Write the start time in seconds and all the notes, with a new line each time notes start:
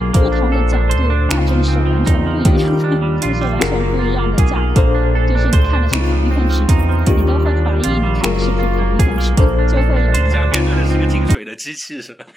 Already playing: B1 F#3 A#3 F4 G#4 A#4
0.14 A#1 A#2 A#3 C4 A4 C5, kick, closed hi-hat
0.22 D4
0.32 D4
0.52 A4
0.73 D4
0.90 C5, closed hi-hat
0.94 D2
1.10 D4
1.29 C#2 C#3 C4 D#4 F4, finger snap, closed hi-hat
1.48 F3
1.68 C4
1.86 F3
2.06 E2 D#4, kick, closed hi-hat
2.27 F3
2.45 D#2 D#3 D4 F4 G4, kick, closed hi-hat
2.64 G3
2.84 D4
3.02 G3
3.22 A#1 F4, closed hi-hat
3.41 G3
3.59 F#1 F#3 F4 G#4 A#4, finger snap, closed hi-hat
3.80 A#3
3.99 F4
4.19 A#3
4.38 B1 G#4, kick, closed hi-hat
4.56 A#3
4.75 A#1 A#2 A#3 D4 A4 C5, kick, closed hi-hat
4.95 D4
5.15 A4
5.35 D4
5.53 D2 C5, kick, closed hi-hat
5.73 D4
5.91 C#2 C#3 C4 D#4 E4, finger snap, closed hi-hat
6.01 F4
6.12 F3
6.31 C4
6.50 F3
6.69 E2 D#4, kick, closed hi-hat
6.89 F3
7.07 D#2 D#3 D4 F4 G4, kick, closed hi-hat
7.28 G3
7.46 D4
7.66 G3
7.84 A#1 F4, closed hi-hat
8.03 G3
8.21 F#3 F4 G#4, finger snap, closed hi-hat
8.25 F#1 A#4
8.42 A#3
8.59 F4
8.78 A#3
8.99 B1 G#4, kick, closed hi-hat
9.18 A#3
9.37 A#1 A#2 A#3 D4 A4 C5, kick, closed hi-hat
9.59 D4
9.77 A4
9.96 D4
10.14 D2 C5, closed hi-hat
10.34 D4
10.52 C#2 C#3 C4 D#4 F4, finger snap, closed hi-hat
10.72 F3
10.90 C4
11.11 F3
11.29 E2 D#4, kick, closed hi-hat